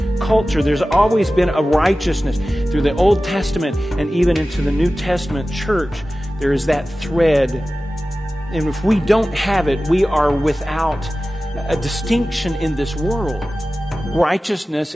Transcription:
0.00 0.39 G1 loud
0.00 4.94 D3 medium
0.00 0.15 G3 loud
0.00 4.94 G3 medium
0.00 0.61 A#4 loud
0.00 4.94 A5 medium
0.17 shaker soft
0.29 0.46 A#3 medium
0.29 frame drum medium
0.48 0.57 G1 medium
0.48 0.60 D4 medium
0.48 shaker medium
0.60 1.24 D5 loud
0.60 kick medium
0.60 shaker medium
0.79 shaker soft
0.92 1.04 F1 loud
0.92 1.09 G4 medium
0.92 finger snap medium
0.92 frame drum medium
1.10 shaker medium
1.23 1.40 A#4 medium
1.23 1.55 C5 loud
1.23 kick medium
1.23 shaker medium
1.41 1.51 G1 loud
1.41 1.54 G4 medium
1.41 shaker soft
1.54 2.17 A#4 medium
1.72 1.82 G1 loud
1.72 1.80 D4 loud
1.72 frame drum medium
1.72 shaker medium
1.86 finger snap medium
1.86 kick medium
1.86 shaker soft
2.03 2.42 G1 loud
2.03 2.16 A#3 medium
2.03 shaker soft
2.35 2.47 G3 medium
2.35 shaker medium
2.48 2.89 G1 loud
2.48 2.65 A#3 loud
2.48 3.13 A#4 loud
2.48 kick medium
2.48 shaker medium
2.66 shaker soft
2.80 2.97 D4 medium
2.80 frame drum medium
2.97 3.07 G1 medium
2.97 shaker medium
3.11 3.28 G4 medium
3.11 3.38 D5 loud
3.11 kick loud
3.11 shaker medium
3.29 shaker soft
3.36 3.45 A4 medium
3.42 3.54 F1 medium
3.42 4.36 G4 medium
3.60 shaker medium
3.73 3.84 G4 medium
3.73 kick loud
3.73 shaker medium
3.91 4.00 G1 medium
3.91 4.21 D4 medium
3.91 frame drum medium
3.91 shaker soft
4.22 4.32 G1 medium
4.22 4.52 A#3 medium
4.22 shaker medium
4.36 finger snap medium
4.36 kick loud
4.36 shaker medium
4.53 4.92 G1 loud
4.53 4.67 G3 medium
4.53 shaker soft
4.85 4.97 A#3 medium
4.85 shaker medium
4.97 14.22 G1 medium
4.97 14.22 D3 medium
4.97 14.22 G3 medium
4.97 14.22 A#4 medium
4.97 14.22 G5 medium
4.97 14.22 A5 medium
4.97 shaker soft
5.17 shaker soft
5.30 frame drum medium
5.48 shaker medium
5.61 shaker soft
5.79 shaker soft
5.92 frame drum medium
6.10 shaker medium
6.23 shaker soft
6.41 shaker soft
6.53 6.64 D3 medium
6.53 6.65 G3 medium
6.53 6.65 C4 medium
6.53 6.65 F4 medium
6.53 6.65 A#4 medium
6.71 6.79 D3 loud
6.71 6.80 G3 medium
6.71 6.80 C4 medium
6.71 6.80 F4 medium
6.71 6.81 A#4 loud
6.71 frame drum medium
6.71 shaker medium
6.86 shaker soft
7.02 7.13 D3 medium
7.02 7.14 G3 medium
7.02 7.14 C4 medium
7.02 7.14 F4 medium
7.02 7.14 A#4 medium
7.02 shaker soft
7.15 9.00 D3 medium
7.15 9.01 G3 medium
7.15 9.01 C4 medium
7.15 9.02 F4 medium
7.19 9.02 A#4 loud
7.35 shaker medium
7.48 shaker soft
7.67 shaker soft
7.98 shaker medium
8.11 shaker soft
8.29 shaker soft
8.60 shaker medium
8.73 shaker soft
8.91 frame drum medium
8.91 shaker soft
9.04 9.14 D3 medium
9.04 9.15 G3 medium
9.04 9.15 C4 medium
9.04 9.15 F4 medium
9.04 9.15 A#4 medium
9.21 9.30 D3 medium
9.21 9.30 G3 medium
9.21 9.30 C4 medium
9.21 9.30 F4 medium
9.21 9.31 A#4 loud
9.21 shaker medium
9.36 shaker soft
9.52 9.63 D3 medium
9.52 9.63 G3 medium
9.52 9.64 C4 medium
9.52 9.64 F4 medium
9.52 9.64 A#4 medium
9.52 shaker soft
9.65 11.50 D3 medium
9.65 11.51 G3 medium
9.65 11.52 C4 medium
9.65 11.52 F4 medium
9.65 11.52 A#4 medium
9.85 shaker medium
9.98 shaker soft
10.16 shaker soft
10.30 frame drum medium
10.47 shaker medium
10.61 shaker soft
10.79 shaker soft
10.92 frame drum medium
11.10 shaker medium
11.23 shaker medium
11.41 shaker soft
11.53 11.64 D3 medium
11.53 11.64 G3 medium
11.53 11.65 C4 medium
11.53 11.65 F4 medium
11.53 11.65 A#4 medium
11.71 11.80 D3 medium
11.71 11.80 G3 medium
11.71 11.80 C4 medium
11.71 11.80 F4 medium
11.71 11.81 A#4 loud
11.71 frame drum medium
11.71 shaker medium
11.86 shaker soft
12.02 12.13 D3 medium
12.02 12.13 G3 medium
12.02 12.13 C4 medium
12.02 12.14 F4 medium
12.02 12.14 A#4 medium
12.02 shaker soft
12.14 14.00 D3 medium
12.14 14.01 G3 medium
12.14 14.01 C4 medium
12.14 14.02 F4 medium
12.14 14.02 A#4 medium
12.35 shaker medium
12.48 shaker medium
12.66 shaker soft
12.98 shaker medium
13.11 shaker soft
13.29 shaker soft
13.42 frame drum medium
13.60 shaker medium
13.73 shaker medium
13.91 frame drum medium
13.91 shaker soft
14.02 14.22 D3 medium
14.02 14.22 G3 medium
14.02 14.22 C4 medium
14.02 14.22 F4 medium
14.02 14.22 A#4 loud

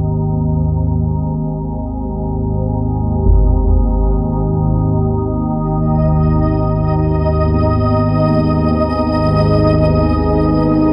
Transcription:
0.00 10.92 G#1 medium
0.00 10.92 D#2 medium
3.26 concert bass drum medium
5.52 10.92 B3 medium
5.52 10.92 D#5 medium
5.95 10.92 G#4 medium
6.34 10.92 D#5 medium
6.64 10.92 D#4 medium

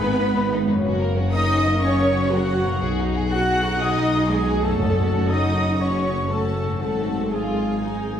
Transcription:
0.00 0.29 G#1 medium
0.00 0.76 G#2 medium
0.00 0.50 B3 medium
0.00 0.78 B3 soft
0.00 0.09 B3 soft
0.00 0.81 D#4 soft
0.00 0.09 D#4 medium
0.00 0.51 B4 medium
0.00 0.51 B5 medium
0.19 0.26 B3 medium
0.19 0.25 D#4 medium
0.34 0.78 G#1 medium
0.34 0.41 B3 soft
0.34 0.42 D#4 medium
0.52 0.58 B3 medium
0.52 0.59 D#4 medium
0.67 2.74 F#2 medium
0.67 0.74 B3 medium
0.67 0.74 D#4 medium
0.71 2.68 F#3 soft
0.75 2.78 A#3 soft
0.80 4.70 F#4 soft
0.84 2.78 F#1 medium
0.84 0.99 C#4 medium
0.84 0.99 F#4 medium
1.00 1.17 A#3 medium
1.00 1.17 A#4 medium
1.16 1.33 C#4 medium
1.16 1.33 F#4 medium
1.32 1.50 A#3 medium
1.32 1.79 D#4 medium
1.32 1.50 A#4 medium
1.32 1.79 D#5 medium
1.32 1.79 D#5 loud
1.32 1.79 D#6 medium
1.49 1.64 C#4 medium
1.49 1.65 F#4 soft
1.65 1.82 A#3 medium
1.65 1.82 A#4 soft
1.82 2.32 C#4 medium
1.82 1.99 C#4 medium
1.82 1.99 F#4 medium
1.82 2.32 C#5 medium
1.82 2.31 C#5 medium
1.82 2.31 C#6 medium
1.99 2.15 A#3 medium
1.99 2.16 A#4 medium
2.15 2.31 C#4 medium
2.15 2.30 F#4 soft
2.31 2.82 F#3 medium
2.31 2.48 A#3 medium
2.31 2.81 F#4 medium
2.31 2.48 A#4 medium
2.31 2.82 F#5 medium
2.47 2.65 C#4 medium
2.47 2.64 F#4 medium
2.64 4.73 B2 medium
2.64 2.81 A#3 medium
2.64 2.81 A#4 medium
2.69 4.65 F#3 soft
2.73 4.77 D#4 soft
2.78 4.76 B1 medium
2.78 2.97 F#4 medium
2.78 4.79 G#4 soft
2.78 2.96 G#4 medium
2.99 3.15 D#4 medium
2.99 3.13 F#4 medium
3.14 3.30 F#4 medium
3.14 3.31 G#4 medium
3.30 3.48 D#4 medium
3.30 3.77 F#4 medium
3.30 3.48 F#4 medium
3.30 3.78 F#5 medium
3.30 3.78 F#5 loud
3.30 3.78 F#6 medium
3.50 3.64 F#4 soft
3.50 3.64 G#4 soft
3.65 3.81 D#4 soft
3.65 3.80 F#4 soft
3.80 4.29 D#4 medium
3.80 3.95 F#4 medium
3.80 3.97 G#4 medium
3.80 4.29 D#5 medium
3.80 4.31 D#5 medium
3.80 4.30 D#6 medium
3.97 4.14 D#4 soft
3.97 4.13 F#4 medium
4.14 4.28 F#4 soft
4.14 4.29 G#4 soft
4.29 4.63 G#3 medium
4.29 4.46 D#4 soft
4.29 4.46 F#4 soft
4.29 4.63 G#4 medium
4.29 4.64 G#4 medium
4.29 4.63 G#5 medium
4.47 4.63 F#4 medium
4.47 4.64 G#4 medium
4.62 6.73 F#2 soft
4.62 5.28 A3 medium
4.62 4.80 D#4 soft
4.62 4.79 F#4 medium
4.62 5.28 A4 medium
4.62 5.30 A4 medium
4.62 5.28 A5 medium
4.66 6.66 F#3 soft
4.71 6.77 C#4 soft
4.79 6.76 F#1 medium
4.79 5.26 F#2 medium
4.79 5.76 C#4 medium
4.79 5.75 F#4 medium
5.29 5.78 D#4 medium
5.29 5.79 D#5 medium
5.29 5.80 D#5 medium
5.29 5.79 D#6 medium
5.80 6.29 C#4 medium
5.80 6.29 C#4 soft
5.80 6.29 F#4 soft
5.80 6.30 C#5 medium
5.80 6.29 C#5 medium
5.80 6.31 C#6 medium
6.30 6.80 A3 soft
6.30 6.80 C#4 soft
6.30 6.80 F#4 soft
6.30 6.80 A4 soft
6.30 6.81 A4 medium
6.30 6.80 A5 medium
6.63 8.20 G#2 soft
6.68 8.20 F#3 soft
6.72 8.20 C4 soft
6.77 8.20 G#1 soft
6.77 7.30 A3 soft
6.77 8.20 D#4 soft
6.81 7.32 C4 soft
6.81 7.31 F#4 soft
6.81 7.31 A4 medium
6.81 7.31 A5 medium
7.31 8.20 G#3 soft
7.31 7.78 F4 medium
7.31 8.20 G#4 soft
7.31 8.20 G#5 soft
7.82 8.20 D#4 soft

